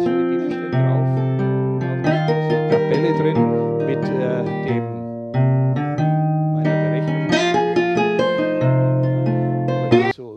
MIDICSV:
0, 0, Header, 1, 2, 480
1, 0, Start_track
1, 0, Tempo, 655738
1, 1504, Time_signature, 4, 2, 24, 8
1, 7403, End_track
2, 0, Start_track
2, 0, Title_t, "Steel-string acoustic guitar"
2, 0, Program_c, 0, 25
2, 0, Note_on_c, 0, 53, 69
2, 0, Note_on_c, 0, 65, 97
2, 42, Note_on_c, 0, 60, 60
2, 362, Note_off_c, 0, 60, 0
2, 371, Note_on_c, 0, 60, 50
2, 378, Note_off_c, 0, 65, 0
2, 530, Note_on_c, 0, 48, 66
2, 854, Note_on_c, 0, 69, 46
2, 1013, Note_off_c, 0, 53, 0
2, 1016, Note_on_c, 0, 55, 60
2, 1321, Note_off_c, 0, 55, 0
2, 1324, Note_on_c, 0, 53, 63
2, 1482, Note_off_c, 0, 60, 0
2, 1483, Note_off_c, 0, 69, 0
2, 1491, Note_off_c, 0, 48, 0
2, 1494, Note_on_c, 0, 51, 77
2, 1497, Note_off_c, 0, 53, 0
2, 1511, Note_on_c, 0, 65, 95
2, 1668, Note_off_c, 0, 65, 0
2, 1670, Note_on_c, 0, 70, 79
2, 1827, Note_off_c, 0, 70, 0
2, 1827, Note_on_c, 0, 65, 79
2, 1974, Note_on_c, 0, 55, 65
2, 1986, Note_off_c, 0, 65, 0
2, 1991, Note_on_c, 0, 70, 93
2, 2142, Note_off_c, 0, 70, 0
2, 2151, Note_on_c, 0, 70, 101
2, 2297, Note_on_c, 0, 61, 46
2, 2453, Note_on_c, 0, 46, 73
2, 2781, Note_on_c, 0, 63, 48
2, 2937, Note_off_c, 0, 55, 0
2, 2946, Note_on_c, 0, 55, 63
2, 3110, Note_off_c, 0, 70, 0
2, 3267, Note_on_c, 0, 67, 52
2, 3401, Note_off_c, 0, 46, 0
2, 3403, Note_off_c, 0, 51, 0
2, 3406, Note_off_c, 0, 61, 0
2, 3407, Note_off_c, 0, 55, 0
2, 3408, Note_off_c, 0, 63, 0
2, 3426, Note_on_c, 0, 46, 73
2, 3430, Note_off_c, 0, 67, 0
2, 3908, Note_on_c, 0, 48, 63
2, 4214, Note_off_c, 0, 48, 0
2, 4217, Note_on_c, 0, 50, 69
2, 4367, Note_off_c, 0, 46, 0
2, 4374, Note_off_c, 0, 50, 0
2, 4377, Note_on_c, 0, 51, 82
2, 4864, Note_on_c, 0, 55, 62
2, 4867, Note_on_c, 0, 63, 56
2, 5179, Note_on_c, 0, 61, 62
2, 5320, Note_off_c, 0, 51, 0
2, 5324, Note_off_c, 0, 55, 0
2, 5325, Note_off_c, 0, 61, 0
2, 5326, Note_off_c, 0, 63, 0
2, 5337, Note_on_c, 0, 53, 79
2, 5358, Note_on_c, 0, 65, 107
2, 5511, Note_off_c, 0, 65, 0
2, 5519, Note_on_c, 0, 68, 91
2, 5671, Note_off_c, 0, 68, 0
2, 5680, Note_on_c, 0, 65, 91
2, 5821, Note_on_c, 0, 57, 62
2, 5831, Note_off_c, 0, 65, 0
2, 5834, Note_on_c, 0, 68, 92
2, 5988, Note_off_c, 0, 68, 0
2, 5994, Note_on_c, 0, 72, 99
2, 6135, Note_on_c, 0, 63, 47
2, 6302, Note_on_c, 0, 48, 73
2, 6611, Note_on_c, 0, 65, 47
2, 6769, Note_off_c, 0, 57, 0
2, 6778, Note_on_c, 0, 57, 59
2, 6944, Note_off_c, 0, 72, 0
2, 7087, Note_on_c, 0, 72, 50
2, 7233, Note_off_c, 0, 53, 0
2, 7234, Note_off_c, 0, 72, 0
2, 7235, Note_off_c, 0, 65, 0
2, 7236, Note_off_c, 0, 57, 0
2, 7236, Note_off_c, 0, 63, 0
2, 7237, Note_off_c, 0, 48, 0
2, 7254, Note_on_c, 0, 46, 78
2, 7262, Note_on_c, 0, 67, 103
2, 7403, Note_off_c, 0, 46, 0
2, 7403, Note_off_c, 0, 67, 0
2, 7403, End_track
0, 0, End_of_file